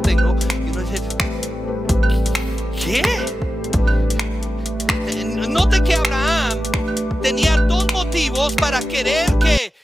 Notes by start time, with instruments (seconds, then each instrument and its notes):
Already playing: ambient pad A2 G3 C4 A4, felt piano C4 G4 B4
0.00 felt piano A3 C4
0.04 808-style bass A1, felt piano G4 B4, kick, closed hi-hat
0.18 claves
0.41 closed hi-hat
0.50 finger snap, closed hi-hat
0.73 closed hi-hat
0.96 closed hi-hat
1.10 closed hi-hat
1.18 felt piano A3 C4 G4, finger snap, kick
1.22 felt piano B4
1.43 closed hi-hat
1.64 felt piano A3 C4 G4
1.68 felt piano B4
1.85 felt piano A3 C4
1.89 808-style bass A1, felt piano G4 B4, kick, closed hi-hat
2.03 claves
2.26 closed hi-hat
2.35 finger snap, closed hi-hat
2.58 closed hi-hat
2.81 closed hi-hat
2.95 closed hi-hat
3.02 felt piano A3 C4 G4 B4, finger snap, kick
3.14 felt piano A3 C4, claves
3.20 felt piano G4 C5
3.27 closed hi-hat
3.42 kick
3.64 closed hi-hat
3.70 808-style bass A1, felt piano A3 D4, kick, closed hi-hat
3.75 felt piano G4 B4
3.81 ambient pad A3
3.87 claves
4.10 closed hi-hat
4.19 finger snap, closed hi-hat
4.27 ambient pad G4
4.43 closed hi-hat
4.66 closed hi-hat
4.74 ambient pad B4
4.80 closed hi-hat
4.87 felt piano A3 D4 G4 B4, finger snap, kick
5.12 closed hi-hat
5.33 felt piano A3 D4 G4
5.37 felt piano B4
5.54 felt piano A3 D4, closed hi-hat
5.58 808-style bass A1, felt piano G4 B4, kick
5.72 claves
5.96 closed hi-hat
6.05 finger snap, closed hi-hat
6.28 closed hi-hat
6.51 closed hi-hat
6.65 closed hi-hat
6.71 felt piano A3 D4 G4 B4, finger snap, kick
6.88 claves
6.97 closed hi-hat
7.11 kick
7.18 felt piano A3 D4 G4 B4
7.39 felt piano A3 D4
7.43 808-style bass A1, felt piano G4 B4, kick, closed hi-hat
7.57 claves
7.80 closed hi-hat
7.89 finger snap, closed hi-hat
8.12 closed hi-hat
8.35 closed hi-hat
8.49 closed hi-hat
8.56 felt piano A3 D4 G4 B4, finger snap, kick
8.81 closed hi-hat
9.03 felt piano A3 D4 G4
9.07 felt piano B4
9.24 808-style bass A1, felt piano A3 D4, kick, closed hi-hat
9.29 felt piano G4 B4
9.41 claves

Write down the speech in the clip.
tengo. Y uno dice, ¿qué? Note que Abraham tenía dos motivos para querer que